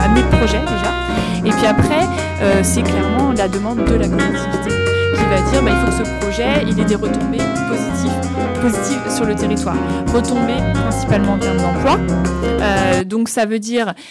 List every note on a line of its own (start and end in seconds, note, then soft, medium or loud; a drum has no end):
0.00 0.61 C2 medium
0.00 0.14 G#4 loud
0.00 maracas medium
0.07 0.14 F#3 medium
0.07 0.14 A#3 medium
0.07 0.14 C#4 medium
0.07 0.14 F4 medium
0.16 0.22 F#3 medium
0.16 0.22 A#3 medium
0.16 0.23 D4 medium
0.16 0.23 D#4 medium
0.16 0.24 F#4 medium
0.16 high bongo medium
0.16 maracas medium
0.23 0.71 F#3 medium
0.23 0.72 A#3 medium
0.23 0.72 D#4 medium
0.23 0.72 D5 medium
0.32 0.64 D#4 loud
0.32 high conga soft
0.32 maracas soft
0.49 high bongo medium
0.49 high conga loud
0.49 maracas soft
0.66 1.14 B1 medium
0.66 1.30 F4 loud
0.66 high bongo soft
0.66 high conga soft
0.66 maracas medium
0.83 high bongo medium
0.83 high conga soft
0.83 maracas medium
1.00 high bongo soft
1.00 high conga soft
1.00 maracas soft
1.08 1.32 F#3 medium
1.08 1.32 A3 medium
1.08 1.33 D#4 medium
1.08 1.33 F4 medium
1.17 1.95 A#1 medium
1.17 high bongo medium
1.17 low bongo medium
1.17 high conga medium
1.17 maracas soft
1.33 high bongo soft
1.33 high conga medium
1.33 maracas medium
1.42 1.48 F#3 medium
1.42 1.49 A3 medium
1.42 1.49 D#4 medium
1.42 1.49 F4 medium
1.48 1.57 G#3 medium
1.48 1.57 C4 medium
1.48 1.84 G#4 medium
1.48 high bongo medium
1.48 high conga soft
1.48 maracas medium
1.53 1.58 C#4 medium
1.53 1.58 F4 medium
1.59 2.06 G#3 medium
1.59 2.06 C4 medium
1.59 2.06 C#4 medium
1.59 2.07 F4 medium
1.67 high conga soft
1.67 maracas soft
1.82 2.16 F4 medium
1.82 high bongo medium
1.82 high conga medium
1.82 maracas soft
2.01 2.48 F2 medium
2.01 high conga soft
2.01 low conga medium
2.01 maracas medium
2.17 2.49 D#4 loud
2.17 high bongo medium
2.17 high conga soft
2.17 low conga medium
2.17 maracas medium
2.35 high conga soft
2.35 maracas soft
2.43 2.67 G#3 medium
2.43 2.67 C4 medium
2.43 2.67 C#4 medium
2.43 2.67 F4 medium
2.50 3.30 E2 medium
2.50 2.79 D#4 medium
2.50 high bongo medium
2.50 low bongo medium
2.50 high conga medium
2.50 maracas soft
2.69 high conga medium
2.69 maracas medium
2.76 2.82 G#3 medium
2.76 2.83 C4 medium
2.76 2.83 C#4 medium
2.76 2.84 C#4 medium
2.76 2.83 F4 medium
2.82 2.91 G3 medium
2.82 2.91 B3 medium
2.82 3.19 D4 medium
2.82 high bongo medium
2.82 high conga soft
2.82 maracas medium
2.86 2.92 D4 medium
2.86 2.92 F#4 medium
2.94 3.41 G3 medium
2.94 3.41 B3 medium
2.94 3.41 D4 medium
2.94 3.42 F#4 medium
3.02 high conga soft
3.02 maracas soft
3.18 3.85 B3 medium
3.18 high bongo medium
3.18 high conga loud
3.18 maracas soft
3.35 3.82 A1 medium
3.35 high bongo soft
3.35 high conga soft
3.35 maracas medium
3.53 high bongo medium
3.53 high conga soft
3.53 maracas medium
3.70 high bongo soft
3.70 high conga soft
3.70 maracas soft
3.77 4.01 G3 medium
3.77 4.01 B3 medium
3.77 4.01 C#4 medium
3.77 4.02 E4 loud
3.86 4.64 B1 medium
3.86 high bongo medium
3.86 low bongo medium
3.86 high conga medium
3.86 maracas soft
4.03 high bongo soft
4.03 high conga medium
4.03 maracas medium
4.11 4.17 G3 medium
4.11 4.17 B3 medium
4.11 4.18 C#4 medium
4.11 4.18 E4 medium
4.19 4.25 F#3 medium
4.19 4.25 G#3 medium
4.19 4.26 C#4 medium
4.19 4.25 C#4 medium
4.19 4.26 D#4 medium
4.19 high bongo medium
4.19 maracas medium
4.28 4.75 F#3 medium
4.28 4.75 G#3 medium
4.28 4.75 C#4 medium
4.28 4.76 D#4 medium
4.34 4.69 C#4 medium
4.34 high conga soft
4.34 maracas soft
4.53 high bongo medium
4.53 high conga medium
4.53 maracas soft
4.68 5.17 F#2 medium
4.68 5.17 A#4 loud
4.68 high conga soft
4.68 low conga medium
4.68 maracas medium
4.86 high bongo medium
4.86 high conga soft
4.86 low conga medium
4.86 maracas medium
5.03 high conga soft
5.03 maracas soft
5.12 5.35 F#3 medium
5.12 5.35 G#3 medium
5.12 5.36 C#4 medium
5.12 5.36 D#4 medium
5.18 5.98 C2 medium
5.18 5.54 G#4 loud
5.18 high bongo medium
5.18 low bongo medium
5.18 high conga medium
5.18 maracas soft
5.37 maracas medium
5.45 5.51 F#3 medium
5.45 5.52 G#3 medium
5.45 5.52 C#4 medium
5.45 5.52 D#4 medium
5.52 5.59 F#3 medium
5.52 5.60 A#3 medium
5.52 5.60 C4 medium
5.52 5.60 D#4 medium
5.52 5.68 F#4 loud
5.52 high bongo medium
5.52 maracas medium
5.62 6.09 F#3 medium
5.62 6.09 A#3 medium
5.62 6.10 C4 medium
5.62 6.10 D#4 medium
5.69 6.04 F4 medium
5.69 high conga soft
5.69 maracas soft
5.87 high bongo medium
5.87 high conga medium
5.87 maracas soft
6.02 6.51 B1 medium
6.02 6.70 D#4 medium
6.02 high bongo soft
6.02 high conga soft
6.02 maracas medium
6.20 high bongo medium
6.20 high conga soft
6.20 maracas medium
6.37 high bongo soft
6.37 high conga soft
6.37 maracas soft
6.45 6.69 G#3 medium
6.45 6.69 A3 medium
6.45 6.70 C#4 medium
6.45 6.70 D#4 loud
6.54 7.33 A#1 medium
6.54 high bongo medium
6.54 low bongo medium
6.54 high conga medium
6.54 maracas soft
6.70 high bongo soft
6.70 high conga medium
6.70 maracas medium
6.78 6.85 G#3 medium
6.78 6.85 A3 medium
6.78 6.86 C#4 medium
6.78 6.86 D#4 loud
6.88 high conga soft
6.88 maracas medium
7.04 7.28 G#3 medium
7.04 7.28 C4 medium
7.04 7.29 C#4 medium
7.04 7.29 F4 loud
7.04 high conga soft
7.04 maracas soft
7.21 high conga medium
7.21 maracas soft
7.38 7.85 A#2 medium
7.38 7.62 G#3 medium
7.38 7.62 C4 medium
7.38 7.62 C#4 medium
7.38 7.58 E4 medium
7.38 7.62 F4 medium
7.38 high conga soft
7.38 low conga medium
7.38 maracas medium
7.56 7.75 F4 medium
7.56 high conga soft
7.56 low conga medium
7.56 maracas medium
7.71 7.95 G#3 medium
7.71 7.96 C4 medium
7.71 7.95 C#4 medium
7.71 7.91 D#4 medium
7.71 7.96 F4 medium
7.71 high conga soft
7.71 maracas soft
7.89 8.67 F2 medium
7.89 8.06 C#4 medium
7.89 high conga medium
7.89 maracas soft
8.05 8.22 G#3 medium
8.05 8.22 C4 medium
8.05 8.26 C4 medium
8.05 8.23 C#4 medium
8.05 8.23 F4 medium
8.05 maracas medium
8.22 8.36 B3 medium
8.22 high conga soft
8.22 maracas medium
8.34 8.62 G#3 medium
8.34 8.62 B3 medium
8.34 8.48 C4 medium
8.38 8.62 D#4 medium
8.38 8.63 F4 medium
8.38 high conga soft
8.38 maracas soft
8.46 8.58 B3 medium
8.55 8.73 G#3 medium
8.55 high conga medium
8.55 maracas soft
8.72 9.19 A#1 medium
8.72 8.91 G3 medium
8.72 8.89 G#3 medium
8.72 8.90 B3 medium
8.72 8.90 D#4 medium
8.72 8.90 F4 medium
8.72 high conga soft
8.72 maracas medium
8.89 9.40 G#3 medium
8.89 high conga soft
8.89 maracas medium
9.05 9.29 G#3 medium
9.05 9.30 C4 medium
9.05 9.30 D4 medium
9.05 9.30 F4 medium
9.05 high conga soft
9.05 maracas soft
9.22 10.01 D#2 medium
9.22 high conga medium
9.22 maracas soft
9.39 9.56 G#3 medium
9.39 9.57 C4 medium
9.39 9.57 D4 medium
9.39 9.57 F4 medium
9.39 high conga medium
9.39 maracas medium
9.56 high conga soft
9.56 maracas medium
9.73 9.97 F#3 loud
9.73 9.97 A#3 medium
9.73 9.97 C#4 medium
9.73 9.98 F4 loud
9.73 high conga soft
9.73 maracas soft
9.90 high conga medium
9.90 maracas soft
10.06 10.54 D#2 medium
10.06 10.30 F#3 medium
10.06 10.30 A#3 medium
10.06 10.31 C#4 medium
10.06 10.31 F4 medium
10.06 high conga soft
10.06 low conga medium
10.06 maracas medium
10.23 high conga soft
10.23 maracas medium
10.35 10.49 C4 medium
10.39 10.64 F#3 medium
10.39 10.64 A#3 medium
10.39 10.64 C#4 medium
10.39 10.65 F4 medium
10.39 high conga soft
10.39 maracas soft
10.48 10.59 C#4 medium
10.57 11.35 G#1 medium
10.57 10.74 D#4 loud
10.57 high conga medium
10.57 maracas soft
10.74 10.91 F#3 medium
10.74 10.91 A#3 medium
10.74 10.92 C#4 medium
10.74 10.91 C#4 medium
10.74 10.91 F4 medium
10.74 maracas medium
10.91 11.09 C4 medium
10.91 high conga soft
10.91 maracas medium
11.07 11.25 D#3 medium
11.07 11.31 F#3 medium
11.07 11.31 A#3 medium
11.07 11.31 C4 medium
11.07 11.32 D#4 medium
11.07 high conga soft
11.07 maracas soft
11.23 11.40 F#3 medium
11.23 high conga loud
11.23 maracas soft
11.40 11.88 D#2 medium
11.40 11.64 F#3 medium
11.40 11.60 A#3 medium
11.40 11.65 A#3 medium
11.40 11.65 C4 medium
11.40 11.65 D#4 medium
11.40 high conga soft
11.40 maracas medium
11.58 11.77 C4 medium
11.58 high conga soft
11.58 maracas medium
11.74 11.98 F#3 medium
11.74 11.94 G#3 medium
11.74 11.98 A#3 medium
11.74 11.98 C4 medium
11.74 11.99 D#4 medium
11.74 high conga soft
11.74 maracas soft
11.91 12.69 C#2 medium
11.91 12.10 F#3 medium
11.91 high conga medium
11.91 maracas soft
12.07 12.27 E3 medium
12.07 12.25 F#3 medium
12.07 12.25 A#3 medium
12.07 12.25 C4 medium
12.07 12.26 D#4 medium
12.07 high conga medium
12.07 maracas medium
12.25 12.41 F3 medium
12.25 high bongo medium
12.25 high conga soft
12.25 maracas medium
12.41 12.65 F3 medium
12.41 12.65 G#3 medium
12.41 12.60 A#3 medium
12.41 12.66 C4 medium
12.41 12.66 D#4 medium
12.41 high bongo soft
12.41 high conga soft
12.41 maracas soft
12.58 12.74 C#4 medium
12.58 high bongo medium
12.58 high conga medium
12.58 maracas soft
12.74 13.01 G#1 medium
12.74 12.98 F3 medium
12.74 12.99 G#3 medium
12.74 13.01 C4 medium
12.74 12.99 C4 medium
12.74 12.99 D#4 medium
12.74 high conga soft
12.74 low conga medium
12.74 maracas medium
12.92 high bongo medium
12.92 high conga soft
12.92 low conga medium
12.92 maracas medium